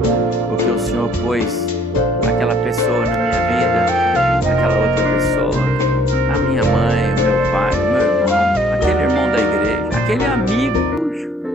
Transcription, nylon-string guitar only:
\new Staff \with { instrumentName = "Nylon-string guitar" } { \time 4/4 \key bes \major \tempo 4 = 109 << { <d' f' a'>4 <d' f' a'>4 r8 <d' f' a'>4 <d' a' c''>8~ | <d' a' c''>4 <d' a' c''>4. <d' a' c''>4 <ees' bes' c''>8~ | <ees' bes' c''>4 <ees' bes' c''>4. <ees' bes' c''>4 <d' a' c''>8~ | <d' a' c''>4 <d' a' c''>4. <d' a' c''>4. |
<ees' ges' bes'>4 <ees' ges' bes'>4 r8 <ees' ges' bes'>4 <c' ees' bes'>8 | } \\ { bes2 f2 | bes2 f2 | f2 c2 | f2 f2 |
ees2 bes,2 | } >> }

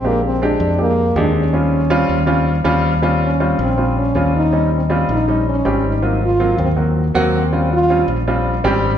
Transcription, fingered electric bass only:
\new Staff \with { instrumentName = "Fingered electric bass" } { \clef bass \time 4/4 \key ees \mixolydian \tempo 4 = 160 bes,,4. f,4. ees,4~ | ees,4. ees,4. ees,4~ | ees,4. bes,,4. ees,4~ | ees,4. bes,,4. aes,,4~ |
aes,,4. ees,4. ees,4~ | ees,4. bes,,4. aes,,4 | }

